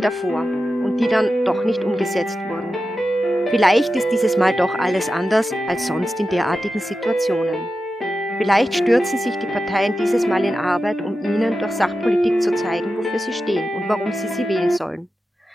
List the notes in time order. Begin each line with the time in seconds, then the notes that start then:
0.02 G2 G4
0.29 B3
0.53 D3
1.02 D3 B4
1.27 B3
1.52 F2 G3
1.77 G3
2.00 F3 G4
2.26 G3
2.50 E2
2.73 F2 A4
2.97 G2 B4
3.23 F4
3.46 D3 D5
3.75 F4
3.97 D3 B4
4.25 F4
4.48 C3 G4
4.77 B3
4.89 D4
4.99 E3 A4
5.50 C3 G4
5.76 B2
6.02 A2 A4
6.28 E4
6.53 D3 C5
6.81 E4
7.03 A2 B4
7.30 E4
7.53 F2 A4
8.01 F3 G4
8.29 G3
8.51 E2
8.74 F2 F4
9.00 G2 G4
9.25 D4
9.48 D3 G4
9.99 A2 F4
10.23 B2 E4
10.47 C3 D4
10.99 E3
11.24 G3 D4
11.51 G2 E4
11.78 E4
12.03 D2 F4
12.30 A3
12.53 D3 A4
12.81 A3
13.05 A2 A4
13.32 D4
13.56 E2 G4
13.82 G3
14.06 E3 E4
14.31 E4
14.55 E2 F4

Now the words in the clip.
davor, und die dann doch nicht umgesetzt wurden. Vielleicht ist dieses Mal doch alles anders als sonst in derartigen Situationen. Vielleicht stürzen sich die Parteien dieses Mal in Arbeit, um ihnen durch Sachpolitik zu zeigen, wofür sie stehen und warum sie sie wählen sollen.